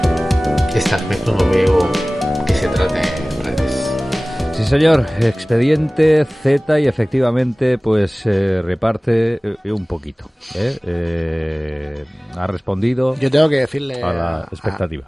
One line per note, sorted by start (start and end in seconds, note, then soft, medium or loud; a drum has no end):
0.00 0.25 E2 loud
0.00 1.39 G3 medium
0.00 0.90 B3 medium
0.00 0.91 E4 medium
0.00 0.91 F#4 medium
0.00 0.91 G4 medium
0.00 2.46 D5 medium
0.00 0.91 D5 medium
0.00 0.19 F#5 loud
0.00 1.39 F#5 medium
0.00 kick loud
0.00 closed hi-hat loud
0.04 1.39 E3 medium
0.17 0.33 G5 loud
0.17 closed hi-hat medium
0.31 1.13 F#5 loud
0.31 kick loud
0.31 closed hi-hat loud
0.44 0.55 D2 loud
0.44 closed hi-hat medium
0.58 kick medium
0.58 closed hi-hat medium
0.71 0.82 E2 medium
0.71 closed hi-hat medium
0.85 snare loud
0.85 closed hi-hat medium
0.98 1.10 F#2 medium
0.98 closed hi-hat medium
1.13 1.23 A1 medium
1.13 open hi-hat medium
1.26 1.37 A#1 loud
1.26 closed hi-hat medium
1.39 1.61 B1 loud
1.39 2.47 A3 medium
1.39 2.22 B3 loud
1.39 3.55 B3 medium
1.39 2.22 D4 loud
1.39 2.23 F#4 loud
1.39 2.23 A4 loud
1.39 2.23 D5 loud
1.39 kick loud
1.39 closed hi-hat medium
1.53 closed hi-hat medium
1.66 2.00 B1 medium
1.66 2.22 D5 loud
1.66 kick medium
1.66 closed hi-hat medium
1.80 2.19 F#3 medium
1.80 2.19 D4 medium
1.80 2.19 A4 medium
1.80 closed hi-hat medium
1.94 snare loud
1.94 closed hi-hat medium
2.08 closed hi-hat medium
2.21 2.43 D2 loud
2.21 2.50 F#5 loud
2.21 closed hi-hat medium
2.35 closed hi-hat medium
2.48 2.60 C#2 loud
2.48 3.57 C#3 medium
2.48 3.57 E3 medium
2.48 3.32 B3 medium
2.48 3.32 D#4 medium
2.48 3.32 E4 medium
2.48 3.32 G#4 medium
2.48 3.32 C#5 medium
2.48 3.57 D#5 medium
2.48 2.76 E5 loud
2.48 kick loud
2.48 closed hi-hat loud
2.62 2.73 C#2 loud
2.62 2.74 E3 medium
2.62 2.74 D#4 medium
2.62 2.74 G#4 loud
2.62 closed hi-hat medium
2.76 2.85 G#3 medium
2.76 2.85 E4 medium
2.76 2.85 B4 loud
2.76 3.27 D#5 medium
2.76 kick medium
2.76 closed hi-hat medium
2.89 3.00 D2 loud
2.89 closed hi-hat medium
3.03 snare loud
3.03 closed hi-hat medium
3.17 3.28 C#2 medium
3.17 closed hi-hat medium
3.30 3.41 A#1 loud
3.30 open hi-hat medium
3.44 3.55 B1 loud
3.44 closed hi-hat medium
3.51 3.60 C#5 medium
3.58 3.80 C2 loud
3.58 4.39 C3 medium
3.58 4.39 A#3 medium
3.58 4.40 C4 medium
3.58 3.64 D4 medium
3.58 4.39 D#4 medium
3.58 4.38 G4 medium
3.58 4.40 A#4 medium
3.58 5.74 D5 medium
3.58 4.38 D5 loud
3.58 4.01 D5 loud
3.58 kick loud
3.58 closed hi-hat loud
3.65 4.43 D#4 medium
3.72 closed hi-hat medium
3.85 4.17 C2 loud
3.85 closed hi-hat medium
3.99 4.15 F5 medium
3.99 closed hi-hat medium
4.12 4.56 F#5 loud
4.12 snare loud
4.12 closed hi-hat medium
4.26 closed hi-hat medium
4.39 4.61 E2 loud
4.39 5.75 E3 medium
4.39 5.75 G3 medium
4.39 5.26 B3 medium
4.39 5.27 E4 medium
4.39 5.27 F#4 medium
4.39 5.27 G4 medium
4.39 5.27 D5 medium
4.39 5.75 F#5 medium
4.39 kick loud
4.39 closed hi-hat loud
4.54 4.67 E5 loud
4.54 closed hi-hat medium
4.67 5.24 D5 medium
4.67 kick loud
4.67 closed hi-hat loud
4.80 4.91 D2 loud
4.80 closed hi-hat medium
4.94 kick loud
4.94 closed hi-hat medium
5.07 5.18 E2 medium
5.07 closed hi-hat medium
5.21 5.49 E5 medium
5.21 snare loud
5.21 closed hi-hat medium
5.35 5.46 F#2 medium
5.35 closed hi-hat medium
5.48 5.59 A1 medium
5.48 5.74 E5 loud
5.48 open hi-hat medium
5.62 closed hi-hat soft
5.75 5.97 B1 loud
5.75 6.84 A3 medium
5.75 6.59 B3 medium
5.75 7.92 B3 medium
5.75 5.82 C#4 medium
5.75 6.84 D4 medium
5.75 6.59 F#4 medium
5.75 6.59 A4 medium
5.75 6.59 C#5 loud
5.75 6.32 F#5 loud
5.75 kick loud
5.75 closed hi-hat loud
5.82 6.62 D4 medium
5.89 closed hi-hat medium
6.03 6.36 B1 loud
6.03 kick medium
6.03 closed hi-hat medium
6.16 6.56 F#3 medium
6.16 6.56 D4 medium
6.16 6.56 A4 medium
6.16 closed hi-hat medium
6.30 6.86 G5 loud
6.30 snare loud
6.30 closed hi-hat medium
6.44 closed hi-hat medium
6.57 6.79 D2 medium
6.57 closed hi-hat medium
6.71 closed hi-hat medium
6.84 6.96 C#2 loud
6.84 7.93 C#3 medium
6.84 7.93 E3 loud
6.84 7.67 B3 medium
6.84 7.68 D#4 medium
6.84 7.68 E4 medium
6.84 7.68 G#4 medium
6.84 7.68 C#5 medium
6.84 7.93 D#5 medium
6.84 7.67 G#5 loud
6.84 kick loud
6.84 closed hi-hat loud
6.98 7.09 C#2 loud
6.98 7.10 E3 medium
6.98 7.10 D#4 medium
6.98 7.10 G#4 medium
6.98 closed hi-hat medium
7.12 7.21 G#3 loud
7.12 7.21 E4 loud
7.12 7.21 B4 loud
7.12 kick loud
7.12 closed hi-hat medium
7.25 7.36 D2 medium
7.25 closed hi-hat medium
7.39 snare loud
7.39 closed hi-hat medium
7.52 7.64 C#2 medium
7.52 closed hi-hat medium
7.67 7.78 A#1 loud
7.67 open hi-hat medium
7.80 7.91 B1 loud
7.80 closed hi-hat medium
7.93 8.15 C2 loud
7.93 8.75 C3 medium
7.93 8.75 D#3 medium
7.93 8.76 A#3 loud
7.93 8.75 A#3 medium
7.93 8.74 D4 loud
7.93 8.76 D#4 medium
7.93 8.76 G4 medium
7.93 8.76 C5 loud
7.93 10.10 D5 medium
7.93 kick loud
7.93 closed hi-hat medium
8.07 closed hi-hat medium
8.21 8.54 C2 medium
8.21 8.73 D5 medium
8.21 closed hi-hat medium
8.35 closed hi-hat medium
8.48 snare loud
8.48 closed hi-hat medium
8.62 closed hi-hat medium
8.75 8.98 E2 loud
8.75 10.11 E3 medium
8.75 9.63 F#3 medium
8.75 9.63 G3 medium
8.75 9.63 D4 medium
8.75 10.11 E4 medium
8.75 9.63 E4 medium
8.75 9.63 B4 medium
8.75 9.01 F#5 loud
8.75 10.11 G5 medium
8.75 kick loud
8.75 closed hi-hat medium
8.89 closed hi-hat medium
9.03 9.54 G5 loud
9.03 kick loud
9.03 closed hi-hat loud
9.17 9.28 D2 loud
9.17 closed hi-hat soft
9.30 kick medium
9.30 closed hi-hat medium
9.44 9.55 E2 medium
9.44 closed hi-hat medium
9.58 snare loud
9.58 closed hi-hat loud
9.71 9.82 F#2 medium
9.71 closed hi-hat medium
9.84 9.95 D2 medium
9.84 open hi-hat medium
9.98 10.09 D#2 medium
9.98 closed hi-hat medium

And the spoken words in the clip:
este aspecto no veo que se trate en redes. Sí, señor. Expediente Z y efectivamente, pues eh, reparte eh, un poquito. ¿eh? Eh, ha respondido Yo tengo que decirle a la a- expectativa.